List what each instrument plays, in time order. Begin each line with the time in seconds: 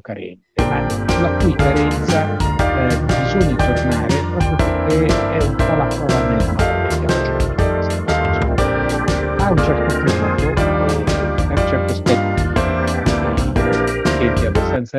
0.58 fingered electric bass A#1, grand piano A#2 D4 A#4 C5 G5, tonewheel organ D3 A#3 C4 G4, french horn section G3 A#3 C4 D4, kick, closed hi-hat
0.90 fingered electric bass G1, closed hi-hat
1.08 fingered electric bass F2, grand piano D4 A#4 C5 G5, kick, snare, closed hi-hat
1.40 kick, closed hi-hat
1.59 fingered electric bass D2, grand piano D3 D4 G#4 A#4 F5, french horn section F3 G#3 D4, tonewheel organ G#3 F4, kick, closed hi-hat
1.75 snare
1.91 closed hi-hat
2.08 fingered electric bass G2, grand piano G5, snare, closed hi-hat
2.40 fingered electric bass D2, grand piano A#5, kick, closed hi-hat
2.59 fingered electric bass D#2, grand piano D#3 D#4 G4 D5 F5, french horn section D#3 G3, tonewheel organ D#3 G3 D4, kick, closed hi-hat
2.90 fingered electric bass D2, snare, closed hi-hat
3.09 fingered electric bass A#1, grand piano D#4 G4 D5 F5, kick, snare, closed hi-hat
3.41 kick, closed hi-hat
3.59 fingered electric bass D#2, grand piano D#4 G4 D5 G5, kick, closed hi-hat
3.75 snare
3.91 closed hi-hat
4.09 fingered electric bass F2, grand piano A#5, snare, closed hi-hat
4.40 fingered electric bass D#2, grand piano G5, kick, closed hi-hat
4.59 fingered electric bass E2, tonewheel organ D3 A#3 C4 E4, grand piano E3 D4 A#4 C5 E5, french horn section E3 A#3 C4, kick, closed hi-hat
4.90 fingered electric bass D2, closed hi-hat
5.09 fingered electric bass G1, grand piano D4 A#4 C5 E5, kick, snare, closed hi-hat
5.41 kick, closed hi-hat
5.59 fingered electric bass A#1, grand piano D4 A#4 C5 E5, kick, closed hi-hat
5.91 closed hi-hat
6.09 fingered electric bass C2, grand piano D4 A#4 C5 E5, snare, closed hi-hat
6.40 fingered electric bass E2, kick, closed hi-hat
6.59 fingered electric bass F2, tonewheel organ D#3 G3 A3 F4, french horn section F3 G3 A3 D#4, grand piano D#4 G4 A4 F5, kick, closed hi-hat
6.90 fingered electric bass D#2, snare, closed hi-hat
7.08 fingered electric bass C2, grand piano D#4 G4 A4 C5, snare, closed hi-hat
7.40 kick, closed hi-hat
7.58 fingered electric bass F2, grand piano D#4 G4 A4 D5, kick, closed hi-hat
7.90 closed hi-hat
8.07 fingered electric bass D#2, tonewheel organ A3 C4 F4, grand piano D#4 G4 A4 F5, snare
8.25 mid tom
8.39 fingered electric bass A1, floor tom
8.57 fingered electric bass A#1, grand piano A#2 C4 G4 A#4 D5, tonewheel organ D3 G3 C4 D4 G4, french horn section G3 A#3 C4 D4, kick, closed hi-hat
8.89 snare, closed hi-hat
9.07 fingered electric bass D2, grand piano C4 G4 A#4 D5, kick, snare, closed hi-hat
9.39 fingered electric bass A#1, kick, closed hi-hat
9.57 fingered electric bass D2, tonewheel organ D3 G#3 C4 F4 A#4, grand piano D3 A#3 F4 G#4 D5, french horn section F3 G#3, kick, closed hi-hat
9.89 closed hi-hat
10.06 fingered electric bass F2, grand piano A#3 F4 G#4 C5, tonewheel organ F4 G#4, snare, closed hi-hat
10.38 fingered electric bass C2, kick, closed hi-hat
10.56 fingered electric bass D#2, french horn section D#3 F3 G3, grand piano D#3 G3 D#4 F4 D5, tonewheel organ F3 G3 A#3 D4 G4, kick, closed hi-hat
10.89 snare, closed hi-hat
11.07 fingered electric bass D2, grand piano G3 D#4 F4 D5, kick, snare, closed hi-hat
11.38 fingered electric bass D#2, tonewheel organ F3 G3 D4, kick, closed hi-hat
11.57 fingered electric bass F2, grand piano G3 D#4 F4 D5, kick, closed hi-hat
11.88 closed hi-hat
12.06 fingered electric bass G2, grand piano G3 D#4 F4 F5, tonewheel organ A#3 D4 F4, snare, closed hi-hat
12.38 fingered electric bass D#2, kick, closed hi-hat
12.56 fingered electric bass E2, tonewheel organ E3 A#3 C4 D4 G4, grand piano E3 A#3 D4 E4 C5, french horn section E3 A#3 C4, kick, closed hi-hat
12.87 closed hi-hat
13.06 fingered electric bass D2, grand piano A#3 D4 E4 D5, kick, snare, closed hi-hat
13.37 fingered electric bass C2, kick, closed hi-hat
13.56 fingered electric bass A#1, tonewheel organ E3 A#3 D4 G4 A#4, grand piano A#3 D4 E4 G4, kick, closed hi-hat
13.71 snare
13.87 closed hi-hat
14.05 fingered electric bass D2, grand piano A#3 D4 E4 C5, snare, closed hi-hat
14.37 fingered electric bass E2, kick, closed hi-hat
14.55 fingered electric bass F2, french horn section F3 G3 A3 D#4, grand piano G3 D#4 F4 A4, tonewheel organ C4 D#4 A4, kick, closed hi-hat